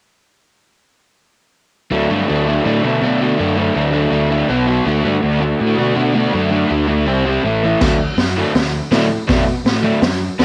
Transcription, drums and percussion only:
7.81 kick, snare, crash
8.18 snare, open hi-hat
8.55 snare, open hi-hat
8.92 snare, open hi-hat
9.29 kick, snare, open hi-hat
9.66 snare, open hi-hat
10.02 snare, open hi-hat
10.39 snare, open hi-hat

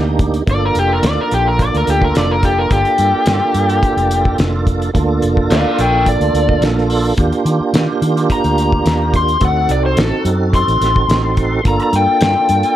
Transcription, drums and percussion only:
0.19 kick, closed hi-hat
0.34 closed hi-hat
0.47 kick, closed hi-hat
0.75 closed hi-hat
1.03 snare, closed hi-hat
1.31 closed hi-hat
1.59 kick, closed hi-hat
1.75 closed hi-hat
1.87 closed hi-hat
2.02 kick
2.15 snare, closed hi-hat
2.43 kick, closed hi-hat
2.71 kick, closed hi-hat
2.85 closed hi-hat
2.98 closed hi-hat
3.26 snare, closed hi-hat
3.54 closed hi-hat
3.70 closed hi-hat
3.83 kick, closed hi-hat
3.98 closed hi-hat
4.11 closed hi-hat
4.25 kick
4.38 snare, closed hi-hat
4.67 kick, closed hi-hat
4.82 closed hi-hat
4.95 kick, closed hi-hat
5.22 closed hi-hat
5.37 kick
5.51 snare, closed hi-hat
5.78 closed hi-hat
6.06 kick, closed hi-hat
6.21 closed hi-hat
6.35 closed hi-hat
6.49 kick
6.62 snare, closed hi-hat
6.78 snare
6.90 open hi-hat
7.18 kick, closed hi-hat
7.32 closed hi-hat
7.46 closed hi-hat
7.74 snare, closed hi-hat
8.02 closed hi-hat
8.17 closed hi-hat
8.30 kick, closed hi-hat
8.44 closed hi-hat
8.58 closed hi-hat
8.72 kick
8.86 snare, closed hi-hat
9.14 kick, closed hi-hat
9.28 closed hi-hat
9.41 kick, closed hi-hat
9.69 closed hi-hat
9.97 snare, closed hi-hat
10.25 closed hi-hat
10.53 kick, closed hi-hat
10.68 closed hi-hat
10.82 snare, closed hi-hat
10.96 kick
11.09 snare, closed hi-hat
11.37 kick, closed hi-hat
11.65 kick, closed hi-hat
11.80 closed hi-hat
11.93 closed hi-hat
12.21 snare, closed hi-hat
12.49 closed hi-hat
12.63 closed hi-hat

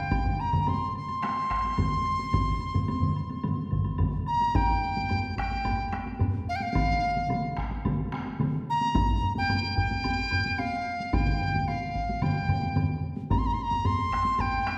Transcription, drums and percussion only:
0.11 taiko, taiko high, high woodblock
0.25 taiko low-mid, taiko mid
0.39 high woodblock
0.53 taiko low-mid, taiko mid, taiko high, high woodblock
0.67 taiko low-mid, taiko mid, taiko high, high woodblock
0.95 high woodblock
1.08 taiko high, high woodblock
1.22 taiko rim, taiko high, high woodblock
1.50 taiko rim, taiko, high woodblock
1.63 taiko high, high woodblock
1.77 taiko, taiko low-mid, taiko mid, taiko high, high woodblock
2.05 high woodblock
2.19 taiko high, high woodblock
2.33 taiko, taiko low-mid, taiko mid, taiko high, high woodblock
2.61 high woodblock
2.74 taiko low-mid, taiko mid, taiko high, high woodblock
2.88 taiko high, high woodblock
3.02 taiko low-mid, taiko mid
3.16 high woodblock
3.29 taiko high, high woodblock
3.43 taiko low-mid, taiko mid, taiko high, high woodblock
3.71 taiko, taiko low-mid, taiko mid, high woodblock
3.85 taiko high, high woodblock
3.98 taiko, taiko low-mid, taiko mid, taiko high, high woodblock
4.26 high woodblock
4.41 taiko high, high woodblock
4.54 taiko, taiko low-mid, taiko high, high woodblock
4.96 taiko low-mid, taiko high
5.09 taiko low-mid, taiko high, high woodblock
5.38 taiko rim, taiko
5.51 taiko high
5.65 taiko, taiko low-mid, taiko high, high woodblock
5.92 taiko rim, taiko high, high woodblock
6.06 taiko high
6.20 taiko low-mid, taiko high, high woodblock
6.61 taiko high
6.75 taiko, taiko mid, taiko high, high woodblock
7.16 taiko mid, taiko high
7.30 taiko mid, taiko high, high woodblock
7.57 taiko rim, taiko
7.72 taiko high
7.85 taiko, taiko mid, taiko high, high woodblock
8.12 taiko rim, taiko high, high woodblock
8.27 taiko high
8.40 taiko mid, taiko high, high woodblock
8.81 taiko high
8.95 taiko, taiko low-mid, taiko high, high woodblock
9.09 taiko low-mid
9.23 taiko low-mid
9.36 taiko low-mid, taiko high
9.50 taiko low-mid, taiko high, high woodblock
9.77 taiko, taiko low-mid
9.91 taiko high
10.04 taiko, taiko high, high woodblock
10.31 taiko low-mid, taiko high, high woodblock
10.46 taiko high
10.58 taiko high, high woodblock
11.00 taiko high
11.13 taiko, taiko low-mid, taiko mid, taiko high, high woodblock
11.27 taiko low-mid, taiko mid
11.40 taiko low-mid, taiko mid
11.54 taiko low-mid, taiko mid, taiko high
11.68 taiko high, high woodblock
11.95 taiko
12.09 taiko high
12.22 taiko low-mid, taiko mid, taiko high, high woodblock
12.49 taiko low-mid, taiko mid, taiko high, high woodblock
12.63 taiko high
12.76 taiko low-mid, taiko mid, taiko high, high woodblock
13.17 taiko high
13.30 taiko, taiko low-mid, taiko high, high woodblock
13.71 taiko low-mid, taiko high
13.85 taiko low-mid, taiko high, high woodblock
14.12 taiko rim, taiko
14.25 taiko high
14.38 taiko, taiko low-mid, taiko high, high woodblock
14.66 taiko rim, taiko high, high woodblock

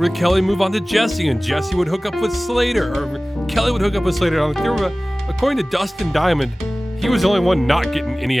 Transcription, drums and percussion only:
0.30 kick, ride
0.49 kick
1.11 kick, hi-hat pedal, ride
1.71 kick, ride
2.33 kick, hi-hat pedal, ride
2.76 snare
2.94 kick, ride
3.55 kick, hi-hat pedal, ride
4.16 kick, ride
4.58 ride
4.77 kick, hi-hat pedal, ride
5.19 ride
5.38 kick, ride
5.79 ride
5.98 kick, hi-hat pedal, ride
6.42 ride
6.60 kick, ride
7.02 ride
7.21 kick, hi-hat pedal, ride
7.83 kick, ride

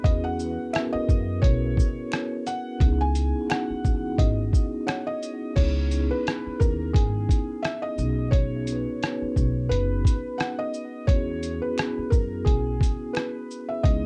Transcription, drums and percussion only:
0.04 kick, closed hi-hat
0.39 shaker
0.74 finger snap, cross-stick, closed hi-hat
1.09 kick, shaker
1.43 kick, closed hi-hat
1.77 kick, shaker
2.12 finger snap, cross-stick, closed hi-hat
2.47 closed hi-hat, shaker
2.80 kick, closed hi-hat
3.15 closed hi-hat, shaker
3.50 finger snap, cross-stick, closed hi-hat
3.85 kick, shaker
4.18 kick, closed hi-hat
4.53 kick, shaker
4.88 finger snap, cross-stick, closed hi-hat
5.23 closed hi-hat, shaker
5.56 kick, closed hi-hat, crash
5.91 closed hi-hat, shaker
6.27 cross-stick, closed hi-hat
6.61 kick, shaker
6.95 kick, closed hi-hat
7.29 kick, closed hi-hat, shaker
7.65 cross-stick, closed hi-hat
7.98 shaker
8.32 kick, closed hi-hat
8.67 closed hi-hat, shaker
9.03 cross-stick, closed hi-hat
9.36 kick, shaker
9.72 closed hi-hat
10.05 kick, closed hi-hat, shaker
10.40 cross-stick, closed hi-hat
10.74 shaker
11.08 kick, closed hi-hat
11.43 closed hi-hat, shaker
11.78 finger snap, cross-stick, closed hi-hat
12.12 kick, shaker
12.46 kick, closed hi-hat
12.81 kick, closed hi-hat, shaker
13.15 finger snap, cross-stick, closed hi-hat
13.51 shaker
13.84 kick, closed hi-hat

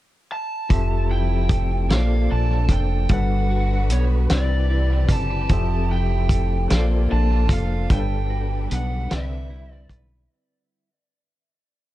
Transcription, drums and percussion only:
0.70 kick, closed hi-hat
1.49 kick, closed hi-hat
1.90 snare, closed hi-hat
2.69 kick, closed hi-hat
3.09 kick, closed hi-hat
3.90 closed hi-hat
4.30 snare, closed hi-hat
5.09 kick, closed hi-hat
5.49 kick, closed hi-hat
6.29 kick, closed hi-hat
6.70 snare, closed hi-hat
7.49 kick, closed hi-hat
7.90 kick, closed hi-hat
8.71 closed hi-hat
9.11 snare, closed hi-hat
9.89 kick, closed hi-hat

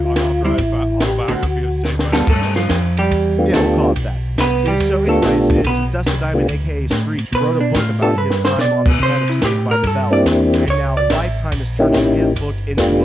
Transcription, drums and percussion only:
0.16 snare, hi-hat pedal, ride
0.58 kick, ride
1.00 snare, hi-hat pedal, ride
1.28 ride
1.43 kick, ride
1.85 snare, hi-hat pedal
1.99 snare
2.13 snare
2.27 kick, crash
2.41 snare
2.56 snare
2.69 kick, snare, hi-hat pedal, ride
2.97 ride
3.11 kick, ride
3.53 kick, snare, hi-hat pedal, ride
3.96 kick, ride
4.38 kick, snare, hi-hat pedal, ride
4.66 ride
4.80 kick, ride
5.22 kick, snare, hi-hat pedal, ride
5.50 kick, ride
5.64 kick, ride
6.06 kick, snare, hi-hat pedal, ride
6.48 kick, ride
6.90 kick, snare, hi-hat pedal, ride
7.18 ride
7.32 kick, ride
7.74 kick, snare, hi-hat pedal, ride
8.30 snare
8.45 snare
8.59 snare, hi-hat pedal
8.86 kick, crash
9.00 kick
9.28 ride
9.42 kick, snare, hi-hat pedal, ride
9.84 kick, ride
10.26 kick, snare, hi-hat pedal, ride
10.54 snare, ride
10.68 kick, ride
11.10 kick, snare, hi-hat pedal, ride
11.52 kick, ride
11.94 kick, snare, hi-hat pedal, ride
12.36 kick, ride
12.78 kick, snare, hi-hat pedal, ride

